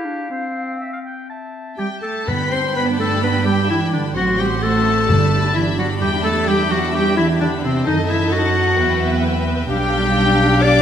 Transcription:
0.00 0.30 G4 soft
0.00 1.00 F5 soft
0.05 0.29 D4 soft
0.30 1.75 C4 medium
0.30 0.74 C5 soft
0.80 0.91 E5 soft
0.93 0.98 F5 soft
1.05 1.29 G5 soft
1.30 1.99 E5 soft
1.30 1.80 A5 soft
1.78 1.86 G3 soft
1.78 1.89 G4 soft
1.78 2.01 G5 soft
1.78 2.28 G5 soft
2.02 2.27 A3 medium
2.02 2.29 A4 medium
2.02 2.27 A5 medium
2.27 4.12 G2 medium
2.27 2.95 G2 medium
2.27 4.12 G3 medium
2.27 2.51 B3 medium
2.27 4.12 D4 medium
2.27 2.53 B4 medium
2.27 4.12 G5 medium
2.27 4.12 B5 medium
2.27 2.52 B5 medium
2.51 2.59 C4 medium
2.51 2.75 C5 medium
2.51 2.75 C6 medium
2.74 2.98 B3 medium
2.74 2.86 B4 medium
2.74 2.83 B5 medium
2.98 3.22 A3 medium
2.98 3.22 A4 medium
2.98 3.22 A5 medium
3.22 3.45 B3 medium
3.22 3.45 B4 medium
3.22 3.45 B5 medium
3.45 3.69 G3 medium
3.45 3.69 G4 medium
3.45 3.69 G5 medium
3.69 3.93 E3 medium
3.69 3.80 E4 medium
3.69 3.92 E5 medium
3.92 4.16 D3 medium
3.92 4.03 D4 medium
3.92 4.15 D5 soft
4.15 5.07 A1 medium
4.15 4.39 F#3 medium
4.15 5.05 C4 medium
4.15 5.05 F#4 medium
4.15 4.41 F#4 medium
4.15 4.23 F#5 medium
4.15 5.05 F#5 medium
4.15 5.05 C6 soft
4.38 4.47 G3 medium
4.38 4.64 G4 medium
4.38 4.46 G5 medium
4.62 5.53 A3 medium
4.62 5.54 A4 medium
4.62 5.53 A5 medium
5.09 6.01 G1 medium
5.09 5.74 G2 medium
5.09 7.83 D4 medium
5.09 7.83 G4 medium
5.09 5.98 D5 soft
5.09 7.84 B5 medium
5.55 5.63 E3 medium
5.55 5.65 E4 medium
5.55 5.78 E5 medium
5.78 5.86 F#3 medium
5.78 5.89 F#4 medium
5.78 5.87 F#5 medium
6.01 7.87 E2 medium
6.01 6.24 G3 medium
6.01 6.12 G4 medium
6.01 7.83 E5 medium
6.01 6.25 G5 medium
6.24 6.48 A3 medium
6.24 6.50 A4 medium
6.24 6.48 A5 medium
6.47 6.71 G3 medium
6.47 6.73 G4 medium
6.47 6.72 G5 medium
6.70 6.78 F#3 medium
6.70 6.94 F#4 medium
6.70 6.95 F#5 medium
6.94 7.17 G3 medium
6.94 7.16 G4 medium
6.94 7.18 G5 medium
7.17 7.40 E3 medium
7.17 7.28 E4 medium
7.17 7.26 E5 medium
7.40 7.64 D3 medium
7.40 7.51 D4 medium
7.40 7.50 D5 medium
7.63 7.87 C3 medium
7.63 7.86 C4 medium
7.63 7.87 C5 medium
7.86 8.78 F#2 medium
7.86 7.95 D#3 medium
7.86 7.97 D#4 medium
7.86 8.75 D#4 medium
7.86 8.75 A4 medium
7.86 8.75 D#5 medium
7.86 8.10 D#5 medium
7.86 8.75 A5 medium
8.09 8.18 E3 medium
8.09 8.34 E4 medium
8.09 8.32 E5 medium
8.32 9.23 F#3 medium
8.32 9.24 F#4 medium
8.32 9.25 F#5 medium
8.79 9.71 E2 medium
8.79 9.66 B3 medium
8.79 9.66 B4 medium
8.79 9.67 E5 medium
8.79 10.82 G5 medium
9.70 10.82 B1 medium
9.70 10.59 G3 medium
9.70 10.82 D4 medium
9.70 10.65 G4 loud
9.70 10.82 G4 medium
9.70 10.82 F5 medium
9.70 10.59 G5 medium
10.62 10.82 D4 medium
10.62 10.82 D5 loud
10.62 10.82 D6 loud

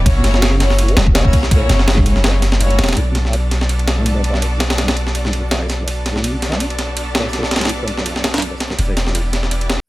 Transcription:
0.06 0.95 F#1 loud
0.06 0.58 A#3 loud
0.06 0.58 C#4 medium
0.06 0.58 E4 medium
0.06 0.58 F#4 medium
0.06 0.58 C#5 loud
0.06 kick loud
0.06 ride medium
0.24 snare medium
0.24 ride medium
0.34 snare soft
0.42 snare loud
0.42 ride medium
0.60 1.04 A#3 medium
0.60 1.04 C#4 medium
0.60 1.04 E4 medium
0.60 1.04 F#4 medium
0.60 1.04 C#5 medium
0.60 snare soft
0.60 ride medium
0.70 snare medium
0.79 ride medium
0.88 ride soft
0.97 1.32 E1 loud
0.97 snare loud
0.97 ride medium
1.07 kick loud
1.15 1.49 A#3 loud
1.15 1.49 C#4 medium
1.15 1.49 E4 medium
1.15 1.49 F#4 medium
1.15 1.49 C#5 loud
1.15 snare loud
1.15 ride medium
1.25 kick medium
1.33 kick loud
1.33 ride medium
1.43 snare soft
1.51 2.04 A#3 loud
1.51 2.04 C#4 medium
1.51 2.04 E4 medium
1.51 2.04 F#4 medium
1.51 2.04 C#5 loud
1.51 kick loud
1.51 ride medium
1.69 2.78 F#1 medium
1.69 snare medium
1.69 ride medium
1.79 snare medium
1.88 snare loud
1.88 ride medium
1.97 kick medium
2.06 2.50 A#3 medium
2.06 2.50 C#4 medium
2.06 2.50 E4 medium
2.06 2.50 F#4 medium
2.06 2.50 C#5 medium
2.06 ride medium
2.16 snare soft
2.24 snare loud
2.24 ride medium
2.42 snare soft
2.42 ride medium
2.52 snare soft
2.60 2.95 A#3 loud
2.60 2.95 C#4 medium
2.60 2.95 E4 medium
2.60 2.95 F#4 medium
2.60 2.95 C#5 loud
2.60 ride medium
2.70 ride soft
2.78 2.95 E1 loud
2.78 snare medium
2.78 ride medium
2.84 snare medium
2.84 ride medium
2.89 snare medium
2.89 ride medium
2.93 5.86 A4 medium
2.93 5.86 D5 medium
2.93 snare medium
2.93 ride medium
2.97 8.77 B1 medium
2.97 5.86 B3 medium
2.97 5.86 D4 medium
2.97 5.86 F#4 medium
2.97 ride medium
3.15 snare medium
3.15 ride medium
3.25 snare soft
3.33 ride medium
3.51 snare soft
3.51 ride medium
3.61 snare soft
3.69 ride medium
3.79 ride soft
3.88 snare medium
3.88 ride medium
4.06 ride medium
4.24 ride medium
4.34 snare soft
4.42 ride medium
4.60 snare loud
4.60 ride medium
4.70 snare medium
4.70 ride medium
4.78 snare medium
4.78 ride medium
4.88 snare medium
4.88 ride medium
4.97 ride medium
5.07 snare soft
5.15 ride medium
5.25 snare soft
5.33 ride medium
5.51 snare loud
5.51 ride medium
5.70 snare soft
5.70 ride medium
5.87 8.77 B3 medium
5.87 8.77 D4 medium
5.87 8.77 F#4 medium
5.87 8.76 A4 medium
5.87 8.76 D5 medium
5.87 ride medium
6.06 snare medium
6.06 ride medium
6.16 snare soft
6.24 ride medium
6.42 snare soft
6.42 ride medium
6.52 snare soft
6.60 ride medium
6.70 ride soft
6.79 snare soft
6.79 ride medium
6.97 ride medium
7.15 snare loud
7.15 ride medium
7.33 snare soft
7.33 ride medium
7.43 snare soft
7.51 snare medium
7.51 ride medium
7.56 snare medium
7.56 ride medium
7.61 snare medium
7.61 ride medium
7.65 snare medium
7.65 ride medium
7.69 ride medium
7.88 ride medium
7.98 snare soft
8.06 ride medium
8.16 snare soft
8.24 snare loud
8.24 ride medium
8.34 snare medium
8.34 ride medium
8.38 snare medium
8.38 ride medium
8.42 ride medium
8.60 snare soft
8.60 ride medium
8.70 snare soft
8.79 9.80 E1 medium
8.79 9.80 B3 medium
8.79 9.80 D4 medium
8.79 9.80 E4 medium
8.79 9.80 G4 medium
8.79 9.80 D5 medium
8.79 ride medium
8.97 snare medium
8.97 ride medium
9.07 snare soft
9.15 ride medium
9.33 snare soft
9.33 ride medium
9.43 snare soft
9.51 ride medium
9.61 ride soft
9.70 snare loud
9.70 ride medium

